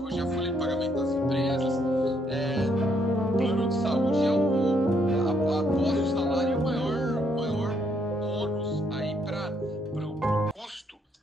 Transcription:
0.12 grand piano F2, french horn F4
0.40 grand piano F5
0.54 french horn D#4
0.67 grand piano C5
0.95 french horn C#4, grand piano G#4
1.22 grand piano C3
1.49 grand piano F5
1.56 french horn C4
1.77 grand piano C5
2.03 grand piano G#4
2.31 grand piano C3
2.55 grand piano G2, french horn A#3
2.82 grand piano E5
3.08 grand piano A#4
3.15 french horn A3
3.33 grand piano G3, french horn A#3
3.40 french horn C4
3.46 french horn A#3
3.59 grand piano A#4
3.84 grand piano E5
3.92 french horn C4
4.10 french horn D4, grand piano A#4
4.36 grand piano G3
4.48 french horn C4
4.62 grand piano A#4
4.87 grand piano G2, french horn F4
5.13 grand piano A#4
5.26 french horn D#4
5.39 grand piano A#4 D#5
5.67 grand piano F2, french horn C#4
5.96 grand piano G#4
6.26 grand piano C#5 F5
6.33 french horn C4
6.55 grand piano D#2, french horn A#3
6.63 french horn C4
6.72 french horn A#3
6.81 french horn C4
6.85 french horn A#3, grand piano G4
6.97 french horn C4
7.06 french horn A#3
7.16 grand piano C#5 E5
7.47 grand piano G#2, french horn G#3
7.81 grand piano D#5
8.11 grand piano C5
8.42 grand piano G#4
8.71 grand piano D#3
9.01 grand piano D#5
9.31 grand piano C5
9.62 grand piano G#4
9.93 grand piano D#3
10.22 grand piano G#2 C5 G#5 C6

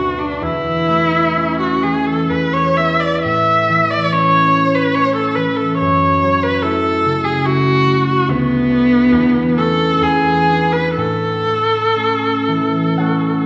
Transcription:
Already playing: harp D2 F#3 B3 D4, viola F#4
0.19 viola D4
0.41 harp E2, viola E4
0.88 harp A3
1.36 harp C#4
1.60 viola F#4
1.83 harp E3, viola G#4
2.07 viola A4
2.29 harp E2, viola B4
2.53 viola C#5
2.77 harp B3 E4, viola E5
3.00 viola D5
3.22 harp A2, viola E5
3.69 harp E3
3.90 viola D5
4.12 harp C#4 E4, viola C#5
4.53 harp A3
4.75 viola B4
4.95 harp C#4 E4, viola C#5
5.15 viola A4
5.35 harp E3, viola B4
5.56 viola A4
5.78 harp F#2, viola C#5
6.23 harp F#3
6.43 viola B4
6.62 harp A3 E4, viola A4
7.05 harp C#3
7.24 viola G#4
7.45 harp A3 E4, viola F#4
7.85 harp F#3
8.08 viola F#4
8.28 harp D2, viola B3
8.69 harp A3 D4
9.12 harp E2
9.56 harp A3 C#4, viola A4
10.01 harp E2, viola G#4
10.48 harp B3 D4
10.73 viola B4
10.97 harp A2, viola A4
11.46 harp A3
11.95 harp A3 C#4
12.48 harp E3
12.98 harp A3 C#4 A4 C#5 F#5

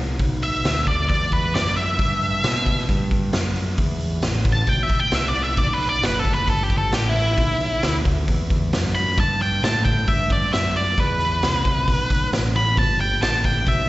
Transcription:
Already playing: picked electric bass C2
0.19 picked electric bass B1, kick, open hi-hat
0.42 lead electric guitar E5, open hi-hat
0.64 picked electric bass D2, snare, open hi-hat
0.87 lead electric guitar D5, kick, open hi-hat
1.09 picked electric bass E2, lead electric guitar D5, kick, open hi-hat
1.32 lead electric guitar B4, kick, open hi-hat
1.54 picked electric bass F#2, lead electric guitar D5, snare, open hi-hat
1.66 snare
1.77 lead electric guitar E5, open hi-hat
1.99 picked electric bass G2, kick, open hi-hat
2.22 open hi-hat
2.44 picked electric bass B2, snare, open hi-hat
2.66 kick, open hi-hat
2.79 snare
2.89 picked electric bass G2, kick, open hi-hat
3.11 kick, open hi-hat
3.33 picked electric bass F#2, snare, open hi-hat
3.56 open hi-hat
3.78 picked electric bass E2, kick, open hi-hat
4.00 open hi-hat
4.22 picked electric bass A1, snare, open hi-hat
4.45 kick, open hi-hat
4.52 lead electric guitar A5
4.67 picked electric bass B1, lead electric guitar G5, kick, open hi-hat
4.83 lead electric guitar E5
4.89 muted picked electric bass stroke, kick, open hi-hat
5.00 lead electric guitar G5
5.11 picked electric bass C2, lead electric guitar E5, snare, open hi-hat
5.28 lead electric guitar D5
5.35 open hi-hat
5.44 lead electric guitar E5
5.57 picked electric bass B1, lead electric guitar D5, kick, open hi-hat
5.74 lead electric guitar B4
5.80 open hi-hat
5.89 lead electric guitar D5
6.02 picked electric bass F#1, lead electric guitar B4, snare, open hi-hat
6.19 lead electric guitar A4
6.25 kick, open hi-hat
6.34 lead electric guitar B4
6.47 picked electric bass G1, lead electric guitar A4, kick, open hi-hat
6.63 lead electric guitar G4
6.70 kick, open hi-hat
6.78 lead electric guitar A4
6.92 picked electric bass A1, lead electric guitar G4, snare, open hi-hat
7.09 lead electric guitar E4
7.15 open hi-hat
7.37 picked electric bass B1, kick, open hi-hat
7.60 open hi-hat
7.83 picked electric bass D2, snare, open hi-hat
8.05 kick, open hi-hat
8.28 picked electric bass E2, kick, open hi-hat
8.50 kick, open hi-hat
8.73 picked electric bass F#2, snare, open hi-hat
8.85 snare
8.95 lead electric guitar B5, open hi-hat
9.18 picked electric bass G2, lead electric guitar A5, kick, open hi-hat
9.41 lead electric guitar G5, open hi-hat
9.63 picked electric bass A2, lead electric guitar A5, snare, open hi-hat
9.85 lead electric guitar G5, kick, open hi-hat
10.08 picked electric bass G2, lead electric guitar E5, kick, open hi-hat
10.30 lead electric guitar D5, kick, open hi-hat
10.53 picked electric bass F#2, lead electric guitar E5, snare, open hi-hat
10.76 lead electric guitar D5, open hi-hat
10.98 picked electric bass E2, lead electric guitar B4, kick, open hi-hat
11.20 open hi-hat
11.43 picked electric bass C2, snare, open hi-hat
11.65 kick, open hi-hat
11.88 picked electric bass B1, kick, open hi-hat
12.10 kick, open hi-hat
12.33 picked electric bass A1, snare, open hi-hat
12.55 lead electric guitar B5, open hi-hat
12.77 picked electric bass G1, lead electric guitar A5, kick, open hi-hat
13.00 lead electric guitar G5, open hi-hat
13.21 picked electric bass A1, lead electric guitar A5, snare, open hi-hat
13.44 lead electric guitar G5, kick, open hi-hat
13.67 picked electric bass B1, lead electric guitar E5, kick, open hi-hat

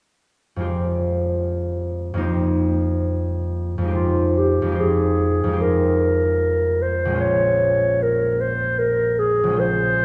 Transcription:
0.56 harp F2 G#3 F4
0.62 harp G4 C5
2.14 harp F2 A#3 D#4
2.19 harp G4 C5
3.78 harp F2 G#3
3.85 harp D#4 G4
3.91 clarinet F4, harp C5
4.38 clarinet G4
4.62 harp F2 G#3
4.69 harp D#4 G4
4.75 harp C5
4.80 clarinet G#4
5.44 harp F2 G#3
5.50 harp D#4 G4
5.57 harp C5
5.61 clarinet A#4
6.82 clarinet C5
7.05 harp A#1 G#3
7.12 harp C#4 F4
7.18 harp C5, clarinet C#5
8.02 clarinet A#4
8.40 clarinet C5
8.79 clarinet A#4
9.19 clarinet G#4
9.44 harp A#1 G#3
9.50 harp C#4 F4
9.57 harp C5, clarinet C5

